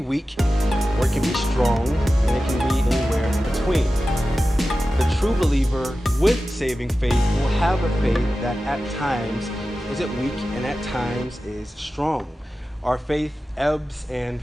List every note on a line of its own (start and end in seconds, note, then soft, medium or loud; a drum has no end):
0.37 0.69 G#1 loud
0.37 1.83 G#3 medium
0.37 0.69 G#3 loud
0.37 3.51 G#3 medium
0.37 1.83 C4 medium
0.37 1.85 C4 medium
0.37 1.84 D#4 medium
0.37 0.69 D#4 medium
0.37 1.85 G4 medium
0.37 0.69 G4 medium
0.37 1.84 G4 medium
0.37 0.69 A#4 medium
0.37 1.85 A#4 loud
0.37 0.69 C5 loud
0.37 0.64 F5 loud
0.37 kick loud
0.37 closed hi-hat medium
0.37 crash soft
0.60 closed hi-hat medium
0.71 1.00 G#1 loud
0.71 1.00 G#3 medium
0.71 1.00 D#4 medium
0.71 1.00 G4 medium
0.71 1.00 A#4 medium
0.71 1.00 D#5 loud
0.71 0.96 G#5 loud
0.81 closed hi-hat medium
1.02 1.32 G#1 loud
1.02 1.18 G#3 medium
1.02 1.18 D#4 medium
1.02 1.18 G4 medium
1.02 1.18 A#4 medium
1.02 1.18 C5 loud
1.02 1.27 G#5 medium
1.02 kick loud
1.02 open hi-hat medium
1.23 snare loud
1.23 closed hi-hat medium
1.34 1.53 G#1 loud
1.34 1.53 G#3 medium
1.34 1.53 D#4 medium
1.34 1.53 G4 medium
1.34 1.53 A#4 medium
1.34 1.53 F5 medium
1.34 1.59 A#5 medium
1.34 high woodblock medium
1.44 closed hi-hat medium
1.55 1.74 G#1 loud
1.55 1.74 G#3 medium
1.55 1.74 D#4 medium
1.55 1.74 G4 medium
1.55 1.74 A#4 medium
1.55 1.74 C5 medium
1.65 1.90 A#5 medium
1.65 closed hi-hat medium
1.76 2.05 C#2 loud
1.76 2.05 E4 medium
1.76 2.05 G#4 medium
1.76 2.05 A#4 loud
1.76 kick medium
1.85 3.52 C#3 medium
1.85 2.04 G#3 medium
1.85 2.05 C#4 medium
1.85 2.05 E4 medium
1.85 3.52 E4 loud
1.85 2.05 G#4 medium
1.85 2.05 C#5 loud
1.85 closed hi-hat medium
2.05 2.37 C#2 loud
2.05 3.51 G#3 medium
2.05 3.51 C#4 medium
2.05 3.52 E4 medium
2.05 2.37 E4 loud
2.05 2.37 G#4 medium
2.05 3.52 G#4 medium
2.05 2.37 C#5 loud
2.05 kick loud
2.05 closed hi-hat medium
2.05 crash soft
2.09 3.53 C#5 loud
2.28 2.53 G#5 medium
2.28 closed hi-hat medium
2.39 2.68 C#2 loud
2.39 2.68 E4 medium
2.39 2.68 G#4 medium
2.39 2.68 D#5 medium
2.49 closed hi-hat medium
2.60 2.85 G#5 loud
2.70 3.00 C#2 loud
2.70 2.86 E4 medium
2.70 2.86 G#4 medium
2.70 2.86 C#5 loud
2.70 kick loud
2.70 open hi-hat medium
2.70 high woodblock medium
2.91 3.67 E5 loud
2.91 snare loud
2.91 closed hi-hat medium
3.02 3.21 C#2 loud
3.02 3.21 E4 medium
3.02 3.21 G#4 medium
3.02 3.21 E5 medium
3.12 closed hi-hat medium
3.23 3.42 C#2 loud
3.23 3.42 E4 medium
3.23 3.42 G#4 medium
3.23 3.42 A#4 medium
3.33 closed hi-hat medium
3.44 3.73 D#1 loud
3.44 3.73 D#4 medium
3.44 3.73 A#4 medium
3.44 3.73 C#5 medium
3.44 3.73 F5 medium
3.44 3.73 G5 loud
3.53 5.20 D#3 medium
3.53 3.71 A#3 medium
3.53 5.20 C#4 medium
3.53 3.72 D#4 medium
3.53 3.73 F4 medium
3.53 7.07 G#4 loud
3.53 3.73 G#4 medium
3.53 3.73 C#5 loud
3.53 closed hi-hat medium
3.73 4.05 D#1 loud
3.73 5.18 A#3 medium
3.73 5.19 D#4 medium
3.73 4.05 D#4 loud
3.73 5.19 F4 medium
3.73 5.20 G#4 medium
3.73 4.05 A#4 medium
3.73 4.05 C#5 medium
3.73 5.20 C#5 loud
3.73 4.00 D#5 loud
3.73 4.05 F5 medium
3.73 4.05 G#5 loud
3.73 kick loud
3.73 closed hi-hat medium
3.73 crash medium
3.96 closed hi-hat medium
4.07 4.36 D#1 loud
4.07 4.36 D#4 medium
4.07 4.36 A#4 medium
4.07 4.36 C#5 medium
4.07 4.36 F5 medium
4.07 4.32 G5 medium
4.07 4.36 A#5 medium
4.17 closed hi-hat medium
4.38 4.68 D#1 loud
4.38 4.54 D#4 medium
4.38 4.54 A#4 medium
4.38 4.54 C#5 medium
4.38 4.54 F5 medium
4.38 4.63 G5 loud
4.38 4.54 G#5 loud
4.38 kick loud
4.38 open hi-hat medium
4.59 snare loud
4.59 closed hi-hat medium
4.70 4.93 D#1 loud
4.70 4.88 D#4 medium
4.70 4.88 A#4 medium
4.70 4.88 C#5 medium
4.70 4.88 F5 medium
4.70 4.95 G#5 medium
4.70 4.88 C6 medium
4.70 high woodblock medium
4.80 closed hi-hat medium
4.91 5.14 D#2 loud
4.91 5.09 D#4 medium
4.91 5.09 A#4 medium
4.91 5.09 C#5 medium
4.91 5.09 F5 medium
4.91 5.09 G5 medium
5.01 5.26 G#5 medium
5.01 closed hi-hat medium
5.12 5.41 F1 loud
5.12 5.40 F4 medium
5.12 5.40 C5 medium
5.12 5.40 D#5 medium
5.12 5.40 G5 medium
5.12 5.40 G#5 medium
5.12 kick medium
5.21 7.09 F3 medium
5.21 5.40 G#3 medium
5.21 5.40 D#4 medium
5.21 7.09 D#4 medium
5.21 5.40 F4 medium
5.21 5.41 G4 medium
5.21 5.41 C5 loud
5.21 closed hi-hat medium
5.43 kick loud
5.43 closed hi-hat medium
5.43 crash medium
5.64 closed hi-hat medium
5.85 closed hi-hat medium
6.06 kick loud
6.06 open hi-hat medium
6.06 high woodblock medium
6.27 snare loud
6.27 closed hi-hat medium
6.48 closed hi-hat medium
6.69 closed hi-hat medium
6.90 kick medium
6.90 closed hi-hat medium
7.08 8.32 G#1 loud
7.08 11.83 G#3 medium
7.08 11.22 G#3 medium
7.08 11.84 C4 medium
7.08 11.22 D#4 medium
7.08 11.86 D#4 medium
7.08 11.22 D#4 medium
7.08 11.22 G4 medium
7.08 11.22 A#4 medium
7.08 11.22 C5 loud
7.08 11.86 G#5 loud
7.08 kick loud
7.08 crash medium
7.14 11.89 A#4 loud
8.15 cross-stick medium